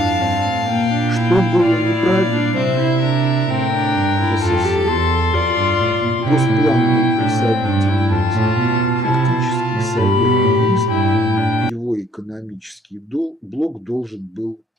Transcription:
Already playing: D4 F5 A5
0.00 F2
0.22 G2 C4
0.46 A2
0.68 A#2 A#3 G5
0.92 D4
1.16 E4
1.62 A2 F4 D5 F5
1.86 E4
2.09 A#2
2.33 D4
2.55 C3 C4 C5 E5
2.79 E4
3.03 D4 A#4
3.49 A2 C4 G5
3.73 D4
3.96 G2
4.19 E4
4.41 F2 F4 A4 A5
4.65 G4
4.87 E2 A4 C6
5.33 F2 F4 D5
5.56 G2
5.79 A2
6.02 A#2
6.25 C3 E4 G5
6.48 A2
6.71 B2
7.18 A2 D4
7.41 C4
7.64 G2 D4
7.88 E4
8.11 F2 F4 A5
8.34 A2
8.58 B2
9.04 C3 E4 A5
9.28 B2
9.51 F4
9.74 A2
9.98 G2 G4 B5
10.21 B2
10.44 A2
10.91 G2 E4 G5
11.14 A2
11.37 D4
11.61 B2

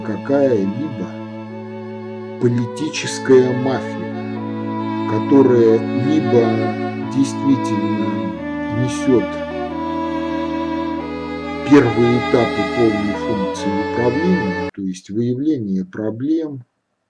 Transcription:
Already playing: A2 C#5 A5
0.04 E4
1.53 F#4
2.51 B4
2.98 A2 C#4 A4 C#5
4.14 F#4
4.35 E4 B4
4.80 A4
5.24 C#5
5.69 F#4
7.03 E4 A4
7.49 B4
7.95 C#5
8.39 E2 D4 D5
9.51 F#4
9.71 E4 C#5
11.00 G#4 B4
11.42 D5
11.85 E5
13.14 B4
13.58 F#2 A4 C#5
14.02 B4
14.45 C#5

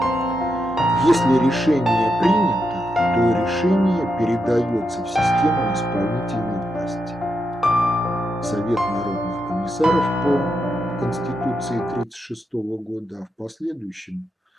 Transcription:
Already playing: A1 F3 C4 F4 A5 A#5
0.02 C4 C6
0.41 F4
0.77 A#1 A#5
1.14 F3 A#5
1.53 D4
1.86 F4 A5
2.23 D4 A#5
2.61 F4
2.96 F2 F5
3.35 F3
3.70 D4
4.08 F4
4.44 D4
4.82 F4
5.16 A#1 G5
5.57 F3
5.95 D4
6.33 F4
6.75 D4
7.21 F4
7.63 A#1 D6
8.05 F3
8.43 D4
8.77 F4 C6
9.15 D4
9.50 F4
9.84 B1 B5
10.25 F3
10.62 D4
11.02 G4
11.41 F4
11.79 G4

